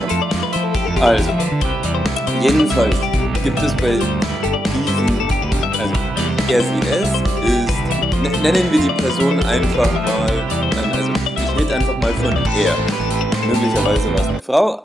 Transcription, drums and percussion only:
0.09 closed hi-hat medium
0.31 snare loud
0.31 closed hi-hat medium
0.53 closed hi-hat medium
0.74 kick loud
0.74 snare soft
0.74 closed hi-hat medium
0.96 kick medium
0.96 snare soft
0.96 closed hi-hat medium
1.18 kick medium
1.18 snare soft
1.18 closed hi-hat medium
1.40 closed hi-hat medium
1.61 kick loud
1.61 closed hi-hat medium
1.83 closed hi-hat medium
2.06 snare loud
2.06 closed hi-hat medium
2.27 closed hi-hat medium
2.48 snare loud
2.48 closed hi-hat medium
2.70 snare soft
2.70 closed hi-hat medium
2.92 kick loud
2.92 snare soft
2.92 closed hi-hat medium
3.13 kick medium
3.13 closed hi-hat medium
3.35 kick loud
3.35 snare soft
3.35 closed hi-hat medium
3.57 closed hi-hat medium
3.78 kick loud
3.78 closed hi-hat medium
4.01 closed hi-hat medium
4.22 snare loud
4.22 closed hi-hat medium
4.44 closed hi-hat medium
4.65 snare loud
4.65 closed hi-hat medium
4.87 closed hi-hat medium
5.07 kick loud
5.07 closed hi-hat medium
5.29 kick medium
5.29 closed hi-hat medium
5.52 kick loud
5.52 closed hi-hat medium
5.73 closed hi-hat medium
5.94 kick loud
5.94 closed hi-hat medium
6.17 snare soft
6.17 closed hi-hat medium
6.38 snare loud
6.38 closed hi-hat medium
6.60 snare soft
6.60 closed hi-hat medium
6.82 snare loud
6.82 closed hi-hat medium
7.05 closed hi-hat medium
7.25 kick loud
7.25 snare soft
7.25 closed hi-hat medium
7.47 kick medium
7.47 closed hi-hat medium
7.69 kick loud
7.69 closed hi-hat medium
7.91 closed hi-hat medium
8.12 kick loud
8.12 closed hi-hat medium
8.34 closed hi-hat medium
8.55 snare loud
8.55 closed hi-hat medium
8.77 closed hi-hat medium
8.99 snare loud
8.99 closed hi-hat medium
9.20 closed hi-hat medium
9.42 kick loud
9.42 closed hi-hat medium
9.63 kick medium
9.63 closed hi-hat medium
9.84 kick loud
9.84 snare soft
9.84 closed hi-hat medium
10.07 snare soft
10.07 closed hi-hat medium
10.28 kick loud
10.28 closed hi-hat medium
10.50 closed hi-hat medium
10.72 snare medium
10.72 closed hi-hat medium
10.93 closed hi-hat medium
11.15 snare loud
11.15 closed hi-hat medium
11.38 snare soft
11.38 closed hi-hat medium
11.58 kick loud
11.58 closed hi-hat medium
11.80 kick medium
11.80 closed hi-hat medium
12.02 kick loud
12.02 snare medium
12.17 mid tom medium
12.32 floor tom medium
12.45 kick loud
12.45 crash loud
12.66 closed hi-hat medium
12.88 snare loud
12.88 closed hi-hat medium
13.10 closed hi-hat medium
13.32 snare loud
13.32 closed hi-hat medium
13.54 snare soft
13.54 closed hi-hat medium
13.76 closed hi-hat medium
13.96 kick medium
13.96 closed hi-hat medium
14.17 kick loud
14.17 closed hi-hat medium

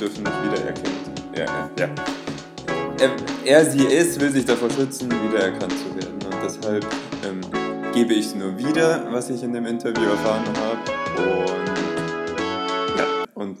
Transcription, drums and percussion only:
0.15 closed hi-hat soft
0.26 kick loud
0.26 closed hi-hat medium
0.56 closed hi-hat medium
0.76 kick medium
0.76 closed hi-hat medium
0.86 snare loud
0.86 clap medium
0.86 closed hi-hat medium
1.17 kick loud
1.17 closed hi-hat medium
1.36 kick loud
1.36 closed hi-hat medium
1.47 closed hi-hat medium
1.78 closed hi-hat medium
1.97 kick medium
1.97 closed hi-hat medium
2.07 snare loud
2.07 clap medium
2.07 closed hi-hat medium
2.27 kick loud
2.27 snare medium
2.38 closed hi-hat medium
2.58 closed hi-hat medium
2.68 closed hi-hat medium
2.99 closed hi-hat medium
3.18 kick medium
3.18 closed hi-hat medium
3.28 snare loud
3.28 clap medium
3.28 closed hi-hat medium
3.59 closed hi-hat medium
3.79 kick medium
3.79 closed hi-hat medium
3.89 closed hi-hat medium
4.20 kick medium
4.20 closed hi-hat medium
4.39 kick medium
4.39 closed hi-hat medium
4.49 snare loud
4.49 clap medium
4.49 closed hi-hat medium
4.70 snare medium
4.80 closed hi-hat medium
5.00 closed hi-hat soft
5.11 kick loud
5.11 closed hi-hat medium
5.41 closed hi-hat medium
5.61 kick medium
5.61 closed hi-hat soft
5.71 snare loud
5.71 clap medium
5.71 closed hi-hat medium
6.01 kick loud
6.01 closed hi-hat medium
6.21 kick loud
6.21 closed hi-hat medium
6.32 closed hi-hat medium
6.62 closed hi-hat medium
6.82 kick medium
6.82 closed hi-hat medium
6.92 snare loud
6.92 clap loud
6.92 closed hi-hat medium
7.12 kick loud
7.12 snare medium
7.23 closed hi-hat medium
7.42 closed hi-hat soft
9.96 kick loud
9.96 closed hi-hat medium
9.96 crash medium
10.26 closed hi-hat medium
10.46 kick medium
10.46 closed hi-hat medium
10.56 snare loud
10.56 clap medium
10.56 closed hi-hat medium
10.86 kick loud
10.86 closed hi-hat medium
11.06 kick loud
11.06 closed hi-hat medium
11.17 closed hi-hat medium
11.47 closed hi-hat medium
11.67 kick medium
11.67 closed hi-hat medium
11.77 snare loud
11.77 clap loud
11.77 closed hi-hat medium
11.97 kick loud
11.97 snare medium
12.08 closed hi-hat medium
12.27 closed hi-hat medium
12.38 closed hi-hat medium
12.68 closed hi-hat medium
12.88 kick medium
12.88 closed hi-hat medium
12.98 snare loud
12.98 clap medium
12.98 closed hi-hat medium

